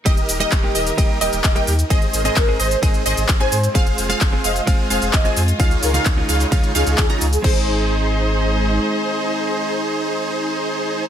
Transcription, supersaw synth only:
X:1
M:4/4
L:1/16
Q:1/4=130
K:Ab
V:1 name="Supersaw synth"
[GBe]3 [GBe]3 [GBe] z [GBe]2 [GBe]3 [GBg] z2 | [Ace]3 [Ace]3 [Ace] z [Ace]2 [Ace]3 [Aca] z2 | [Acf]3 [Acf]3 [Acf] z [Acf]2 [Acf]3 [Aca] z2 | [EFAdf]3 [EFAdf]3 [EFAdf] z [EFAdf]2 [EFAdf]3 [EFAdb] z2 |
[EAc]16- | [EAc]16 |]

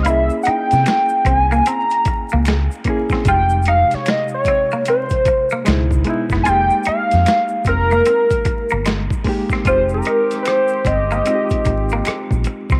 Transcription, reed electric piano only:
X:1
M:4/4
L:1/8
Q:"Swing 16ths" 1/4=75
K:Fm
V:1 name="Reed electric piano"
[B,D=EA]3 z4 [B,DEA] | [C,A,EG]3 z3 [_C,A,E_F] [A,_CEF] | [A,B,EG]3 z4 [A,B,EG] | [A,CEG]3 z [A,CEFG]3 z |]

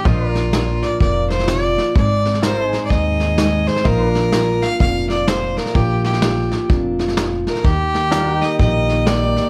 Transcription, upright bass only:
X:1
M:4/4
L:1/8
Q:"Swing" 1/4=126
K:Bbmix
V:1 name="Upright bass" clef=bass
B,,,4 F,,,4 | A,,,4 E,,4 | B,,,4 F,,,4 | B,,,4 F,,,4 |
E,,4 B,,,4 |]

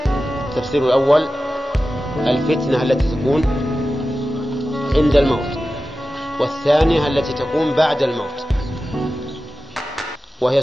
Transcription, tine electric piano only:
X:1
M:4/4
L:1/8
Q:1/4=71
K:Dlyd
V:1 name="Tine electric piano"
[C,A,B,F] z4 [D,A,B,E]3 | [C,A,B,G]4 [D,A,B,=F] z3 | [C,A,B,F] z4 [D,A,B,F] z2 |]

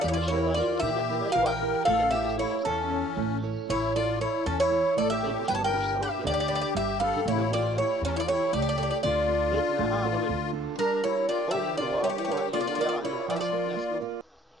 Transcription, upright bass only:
X:1
M:7/8
L:1/8
Q:1/4=118
K:Aphr
V:1 name="Upright bass" clef=bass
E,,3 B,,2 B,,,2 | A,,,3 E,,2 A,,,2 | A,,,3 E,,2 A,,,2 | G,,,3 D,,2 G,,,2 |
A,,,3 E,,2 ^C,,2 | D,,3 A,,,2 D,,2 | z6 z | z6 z |]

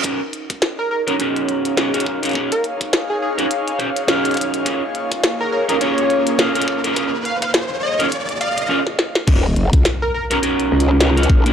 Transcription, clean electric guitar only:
X:1
M:4/4
L:1/16
Q:"Swing 16ths" 1/4=104
K:Ebm
V:1 name="Clean electric guitar"
[DEGB] z6 [DEGB] [DEGB]4 [DEGB] [DEGB]2 [DEGB] | [DEGB] z6 [DEGB] z2 [DEG=c] z [DEGB]4 | [DFAB] z6 [DFAB] [DFAB]4 [DFAB] [DFAB]2 [DFAB] | [DFAB] z6 [DFAB] z4 [DFAB] z3 |
[DEGB] z6 [DEGB] [DEGB]4 [DEGB] [DEGB]2 [DEGB] |]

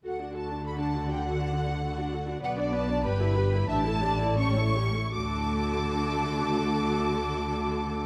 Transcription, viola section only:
X:1
M:2/4
L:1/16
Q:1/4=92
K:D
V:1 name="Viola section"
[FA] [DF] [FA] [DF] [FA] [DF] [FA] [DF] | [FA] [DF] [FA] [DF] [FA] [DF] [FA] [DF] | [B,B] [Dd] [B,B] [Dd] [GB] [EG] [GB] [EG] | [DG] [EA] [DG] [EA] [CG] [EA] [CG] [EA] |
[A,F]8- | [A,F]8 |]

